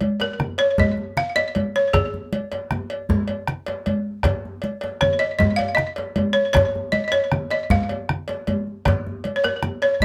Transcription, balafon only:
0, 0, Header, 1, 2, 480
1, 0, Start_track
1, 0, Tempo, 384369
1, 2421, Time_signature, 12, 3, 24, 8
1, 12548, End_track
2, 0, Start_track
2, 0, Title_t, "Balafon"
2, 0, Program_c, 0, 12
2, 268, Note_on_c, 0, 70, 77
2, 733, Note_on_c, 0, 73, 78
2, 759, Note_off_c, 0, 70, 0
2, 843, Note_off_c, 0, 73, 0
2, 994, Note_on_c, 0, 75, 83
2, 1467, Note_on_c, 0, 77, 89
2, 1482, Note_off_c, 0, 75, 0
2, 1574, Note_off_c, 0, 77, 0
2, 1696, Note_on_c, 0, 75, 96
2, 2194, Note_off_c, 0, 75, 0
2, 2195, Note_on_c, 0, 73, 82
2, 2300, Note_off_c, 0, 73, 0
2, 2415, Note_on_c, 0, 68, 75
2, 3329, Note_off_c, 0, 68, 0
2, 6257, Note_on_c, 0, 73, 77
2, 6483, Note_off_c, 0, 73, 0
2, 6484, Note_on_c, 0, 75, 77
2, 6711, Note_off_c, 0, 75, 0
2, 6726, Note_on_c, 0, 75, 83
2, 6947, Note_on_c, 0, 77, 84
2, 6982, Note_off_c, 0, 75, 0
2, 7177, Note_on_c, 0, 75, 87
2, 7187, Note_off_c, 0, 77, 0
2, 7906, Note_on_c, 0, 73, 76
2, 7943, Note_off_c, 0, 75, 0
2, 8023, Note_off_c, 0, 73, 0
2, 8158, Note_on_c, 0, 73, 83
2, 8643, Note_on_c, 0, 75, 77
2, 8666, Note_off_c, 0, 73, 0
2, 8811, Note_off_c, 0, 75, 0
2, 8839, Note_on_c, 0, 75, 59
2, 8889, Note_on_c, 0, 73, 75
2, 8915, Note_off_c, 0, 75, 0
2, 9382, Note_on_c, 0, 75, 74
2, 9391, Note_off_c, 0, 73, 0
2, 9606, Note_off_c, 0, 75, 0
2, 9629, Note_on_c, 0, 77, 78
2, 10537, Note_off_c, 0, 77, 0
2, 11689, Note_on_c, 0, 73, 61
2, 11780, Note_off_c, 0, 73, 0
2, 11794, Note_on_c, 0, 70, 79
2, 12235, Note_off_c, 0, 70, 0
2, 12269, Note_on_c, 0, 73, 74
2, 12513, Note_off_c, 0, 73, 0
2, 12548, End_track
0, 0, End_of_file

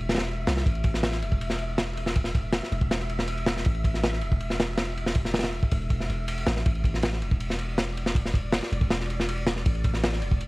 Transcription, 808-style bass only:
0, 0, Header, 1, 2, 480
1, 0, Start_track
1, 0, Tempo, 375000
1, 842, Time_signature, 4, 2, 24, 8
1, 13409, End_track
2, 0, Start_track
2, 0, Title_t, "808-style bass"
2, 0, Program_c, 0, 38
2, 0, Note_on_c, 0, 28, 96
2, 597, Note_off_c, 0, 28, 0
2, 604, Note_on_c, 0, 36, 80
2, 820, Note_off_c, 0, 36, 0
2, 846, Note_on_c, 0, 33, 92
2, 1564, Note_on_c, 0, 28, 96
2, 1583, Note_off_c, 0, 33, 0
2, 3345, Note_off_c, 0, 28, 0
2, 3481, Note_on_c, 0, 28, 97
2, 4663, Note_off_c, 0, 28, 0
2, 4687, Note_on_c, 0, 33, 101
2, 5399, Note_on_c, 0, 28, 94
2, 5418, Note_off_c, 0, 33, 0
2, 7182, Note_off_c, 0, 28, 0
2, 7321, Note_on_c, 0, 28, 97
2, 7795, Note_off_c, 0, 28, 0
2, 7803, Note_on_c, 0, 28, 77
2, 8264, Note_off_c, 0, 28, 0
2, 8280, Note_on_c, 0, 33, 89
2, 8497, Note_off_c, 0, 33, 0
2, 8527, Note_on_c, 0, 33, 98
2, 9239, Note_on_c, 0, 28, 99
2, 9258, Note_off_c, 0, 33, 0
2, 11022, Note_off_c, 0, 28, 0
2, 11164, Note_on_c, 0, 28, 100
2, 12344, Note_off_c, 0, 28, 0
2, 12366, Note_on_c, 0, 33, 100
2, 13083, Note_on_c, 0, 28, 99
2, 13102, Note_off_c, 0, 33, 0
2, 13409, Note_off_c, 0, 28, 0
2, 13409, End_track
0, 0, End_of_file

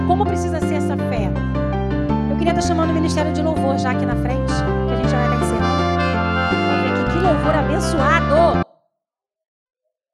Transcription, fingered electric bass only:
0, 0, Header, 1, 2, 480
1, 0, Start_track
1, 0, Tempo, 368777
1, 79, Time_signature, 4, 2, 24, 8
1, 11230, End_track
2, 0, Start_track
2, 0, Title_t, "Fingered electric bass"
2, 0, Program_c, 0, 33
2, 0, Note_on_c, 0, 41, 83
2, 724, Note_off_c, 0, 41, 0
2, 805, Note_on_c, 0, 43, 99
2, 1471, Note_off_c, 0, 43, 0
2, 1519, Note_on_c, 0, 36, 89
2, 2642, Note_off_c, 0, 36, 0
2, 2719, Note_on_c, 0, 38, 100
2, 3388, Note_off_c, 0, 38, 0
2, 3441, Note_on_c, 0, 41, 90
2, 4563, Note_off_c, 0, 41, 0
2, 4638, Note_on_c, 0, 43, 101
2, 5307, Note_off_c, 0, 43, 0
2, 5353, Note_on_c, 0, 36, 88
2, 6479, Note_off_c, 0, 36, 0
2, 6552, Note_on_c, 0, 38, 99
2, 7224, Note_off_c, 0, 38, 0
2, 7278, Note_on_c, 0, 41, 93
2, 8402, Note_off_c, 0, 41, 0
2, 8470, Note_on_c, 0, 43, 101
2, 9143, Note_off_c, 0, 43, 0
2, 9194, Note_on_c, 0, 36, 100
2, 10321, Note_off_c, 0, 36, 0
2, 10384, Note_on_c, 0, 38, 100
2, 11061, Note_off_c, 0, 38, 0
2, 11113, Note_on_c, 0, 41, 95
2, 11230, Note_off_c, 0, 41, 0
2, 11230, End_track
0, 0, End_of_file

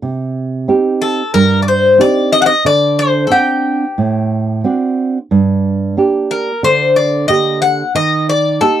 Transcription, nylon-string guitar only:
0, 0, Header, 1, 2, 480
1, 0, Start_track
1, 0, Tempo, 660793
1, 15, Time_signature, 4, 2, 24, 8
1, 6392, End_track
2, 0, Start_track
2, 0, Title_t, "Nylon-string guitar"
2, 0, Program_c, 0, 24
2, 17, Note_on_c, 0, 48, 66
2, 482, Note_off_c, 0, 48, 0
2, 495, Note_on_c, 0, 60, 49
2, 498, Note_on_c, 0, 63, 46
2, 501, Note_on_c, 0, 67, 58
2, 879, Note_off_c, 0, 60, 0
2, 880, Note_off_c, 0, 63, 0
2, 883, Note_off_c, 0, 67, 0
2, 976, Note_on_c, 0, 43, 71
2, 1439, Note_on_c, 0, 60, 52
2, 1442, Note_off_c, 0, 43, 0
2, 1444, Note_on_c, 0, 63, 46
2, 1449, Note_on_c, 0, 67, 57
2, 1830, Note_off_c, 0, 60, 0
2, 1833, Note_off_c, 0, 63, 0
2, 1834, Note_off_c, 0, 67, 0
2, 1924, Note_on_c, 0, 50, 65
2, 2395, Note_off_c, 0, 50, 0
2, 2397, Note_on_c, 0, 60, 48
2, 2402, Note_on_c, 0, 62, 45
2, 2410, Note_on_c, 0, 78, 61
2, 2789, Note_off_c, 0, 60, 0
2, 2790, Note_off_c, 0, 62, 0
2, 2796, Note_off_c, 0, 78, 0
2, 2890, Note_on_c, 0, 45, 70
2, 3358, Note_off_c, 0, 45, 0
2, 3372, Note_on_c, 0, 60, 56
2, 3376, Note_on_c, 0, 62, 52
2, 3376, Note_on_c, 0, 66, 54
2, 3757, Note_off_c, 0, 60, 0
2, 3759, Note_off_c, 0, 66, 0
2, 3760, Note_off_c, 0, 62, 0
2, 3857, Note_on_c, 0, 43, 70
2, 4322, Note_off_c, 0, 43, 0
2, 4337, Note_on_c, 0, 58, 52
2, 4341, Note_on_c, 0, 62, 45
2, 4346, Note_on_c, 0, 67, 59
2, 4721, Note_off_c, 0, 58, 0
2, 4722, Note_off_c, 0, 62, 0
2, 4726, Note_off_c, 0, 67, 0
2, 4816, Note_on_c, 0, 50, 72
2, 5281, Note_off_c, 0, 50, 0
2, 5295, Note_on_c, 0, 58, 53
2, 5300, Note_on_c, 0, 50, 46
2, 5301, Note_on_c, 0, 67, 57
2, 5679, Note_off_c, 0, 58, 0
2, 5682, Note_off_c, 0, 50, 0
2, 5682, Note_off_c, 0, 67, 0
2, 5773, Note_on_c, 0, 51, 64
2, 6239, Note_off_c, 0, 51, 0
2, 6255, Note_on_c, 0, 58, 52
2, 6257, Note_on_c, 0, 63, 42
2, 6262, Note_on_c, 0, 67, 53
2, 6392, Note_off_c, 0, 58, 0
2, 6392, Note_off_c, 0, 63, 0
2, 6392, Note_off_c, 0, 67, 0
2, 6392, End_track
0, 0, End_of_file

